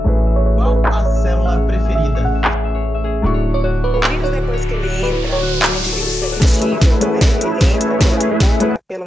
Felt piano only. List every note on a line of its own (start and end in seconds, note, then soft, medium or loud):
0.04 3.21 A3 medium
0.04 3.21 C#4 medium
0.04 3.22 E4 medium
0.04 3.22 G#4 medium
0.04 3.23 B4 medium
3.22 6.38 A3 medium
3.22 6.39 D4 medium
3.22 6.40 E4 medium
3.22 6.40 F#4 medium
3.22 6.41 C#6 medium
6.40 6.98 A3 medium
6.40 6.99 C#4 medium
6.40 6.99 E4 medium
6.40 7.00 G#4 medium
6.44 7.00 B4 medium
7.00 7.11 A3 medium
7.00 7.11 C#4 medium
7.00 7.12 E4 medium
7.00 7.12 G#4 medium
7.00 7.12 B4 medium
7.99 8.57 A3 medium
7.99 8.58 C#4 medium
7.99 8.58 E4 medium
7.99 8.59 G#4 medium
7.99 8.59 B4 medium
8.59 8.70 A3 medium
8.59 8.70 C#4 medium
8.59 8.71 E4 medium
8.59 8.71 G#4 medium
8.59 8.71 B4 loud